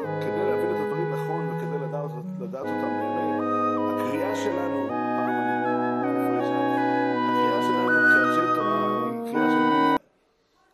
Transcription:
0.04 bassoon G#2, clarinet D#3, french horn G#4, oboe B4, flute G#5
0.27 clarinet G#3
0.48 clarinet B3
0.69 clarinet G#3
0.92 clarinet D#3
1.36 clarinet E3
1.79 clarinet D#3
2.23 clarinet F#3
2.63 bassoon G#2, french horn B3, clarinet D#4, oboe B4, flute G#5
3.01 french horn B3, oboe C#5
3.39 oboe D#5, flute D#6
3.77 flute B5
4.14 clarinet C#4, french horn C#4, oboe B4, flute A#5
4.52 oboe C#5
4.88 bassoon B2, french horn B3, clarinet D#4, oboe D#5, flute G#5
5.28 oboe F#5
5.64 french horn B3, clarinet D#4, oboe E5
6.02 french horn C#4, oboe D#5, flute F#5
6.40 french horn C#4, oboe C#5, flute G#5
6.77 oboe B4
7.14 french horn B3, flute B5
7.52 french horn B3
7.88 clarinet D#4, oboe D#5, flute F#6
8.24 flute D#6
8.60 french horn G#3, flute C#6
8.98 french horn A#3
9.34 bassoon D#3, french horn B3, clarinet D#4, oboe F#5, flute B5
9.71 french horn C#4, oboe F#5

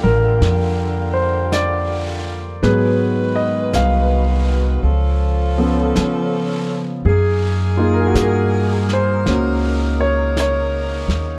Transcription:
Already playing: saxophone section D3 G3 A#3 F4 G4, grand piano F3 A#3 D4 G4 A4
0.03 upright bass A1, grand piano A#4
0.41 upright bass F2, brush sweep, snare
1.13 grand piano C5
1.52 grand piano D5, brush sweep, snare, hi-hat pedal
2.63 upright bass G#2, grand piano F#3 G#3 B3 G#4 B4, brush sweep, snare
2.67 saxophone section D#3 G#3 F#4 B4
3.35 grand piano D#5
3.73 upright bass C2, grand piano F5, brush sweep, snare, hi-hat pedal
4.82 upright bass C#2, saxophone section F3 C#4 F4 A4, brush sweep
5.58 grand piano F3 B3 C#4 A4
5.96 upright bass C#3, brush sweep, snare, hi-hat pedal
7.05 upright bass F#2, saxophone section A#3 D#4 G#4, grand piano G#4, brush sweep
7.77 grand piano A#3 D#4 F4 G#4
7.94 grand piano A#4
8.00 grand piano G#4
8.07 grand piano F#4
8.14 upright bass G2, grand piano G#4, brush sweep, snare, hi-hat pedal
8.20 grand piano A#4
8.89 snare
8.93 grand piano C5
9.26 upright bass C#2, grand piano A#3 C#4 F#4, brush sweep, snare
9.31 saxophone section A#4
10.01 grand piano C#5
10.37 grand piano C#5, brush sweep, snare, hi-hat pedal
11.08 upright bass D#2, snare

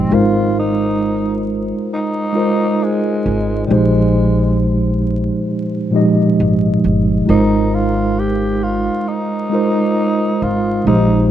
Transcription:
Already playing: tine electric piano A#2 F3 G#3 D#4 G4 D#5, tenor saxophone C4
0.09 upright bass G#1, tine electric piano G#3 D#4 F4 A#4
0.14 tenor saxophone F4, tine electric piano C5
0.59 tenor saxophone D#4
1.94 tenor saxophone D#4
2.33 tine electric piano G#3 D#4 F4 A#4
2.38 tine electric piano C5
2.83 tenor saxophone G#3
3.26 upright bass G#1
3.67 upright bass A#1, tine electric piano A#2 F3 G#3 D#4, tenor saxophone G3
3.71 tenor saxophone G#3, tine electric piano G4 C5
5.91 tine electric piano A#2 F3 G#3 D#4
5.95 tine electric piano G4 D#5
6.40 upright bass G#1
6.84 upright bass G1
7.26 upright bass G#1, tine electric piano G#3 D#4 F4 A#4, tenor saxophone D#4
7.31 tine electric piano C5
7.74 tenor saxophone F4
8.19 tenor saxophone G4
8.64 tenor saxophone F4
9.08 tenor saxophone D#4
9.50 tine electric piano G#3 D#4 F4
9.54 tine electric piano A#4 C5
10.42 upright bass G#1, tenor saxophone F4
10.85 upright bass A#1, tine electric piano A#2 F3 G#3 D#4 G4, tenor saxophone D#4
10.89 tine electric piano C5

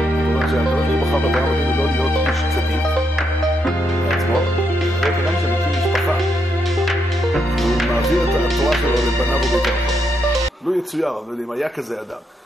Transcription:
Already playing: sub bass D#2, grand piano D#3 G3 A#3 G4, string section D#4 A#4 G5
0.20 open hi-hat
0.43 clap
0.66 fm electric piano C5, open hi-hat
0.77 fm electric piano C5
0.89 fm electric piano G4
1.00 fm electric piano F4
1.12 fm electric piano F4, open hi-hat
1.23 fm electric piano F4
1.35 clap
1.46 fm electric piano A#4
1.58 open hi-hat
2.04 open hi-hat
2.16 fm electric piano C5
2.27 clap
2.50 open hi-hat
2.85 fm electric piano D#5
2.96 fm electric piano C5, open hi-hat
3.19 clap
3.42 fm electric piano D#5, open hi-hat
3.64 sub bass F2, grand piano C3 F3 G#3 F4, string section F4 C5 F5
3.89 open hi-hat
4.12 clap
4.35 fm electric piano C5, open hi-hat
4.47 fm electric piano C5
4.58 fm electric piano G4
4.70 fm electric piano F4
4.81 fm electric piano F4, open hi-hat
5.04 clap
5.27 open hi-hat
5.73 open hi-hat
5.85 fm electric piano G4
5.96 clap
6.19 fm electric piano G4, open hi-hat
6.66 open hi-hat
6.77 fm electric piano G4
6.89 fm electric piano G4, clap
7.12 open hi-hat
7.23 fm electric piano A#4
7.34 sub bass A#1, grand piano D3 F3 A#3 F4, string section D5 A#5
7.58 open hi-hat
7.81 clap
8.04 fm electric piano C5, open hi-hat
8.16 fm electric piano C5
8.27 fm electric piano G4
8.39 fm electric piano F4
8.50 fm electric piano F4, open hi-hat
8.62 fm electric piano F4
8.73 clap
8.85 fm electric piano A#4
8.97 open hi-hat
9.43 open hi-hat
9.54 fm electric piano C5
9.66 clap
9.89 open hi-hat
10.12 reverse cymbal
10.23 fm electric piano D5
10.35 fm electric piano C5, open hi-hat

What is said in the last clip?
זאת אומרת שהקדוש ברוך הוא בחר באברהם אבינו לא להיות איש צדיק לעצמו, אלא להיות אדם שמקים משפחה. והוא מעביר את התורה שלו לבניו וביתו אחריו. לו לא יצויר, אבל אם היה כזה אדם,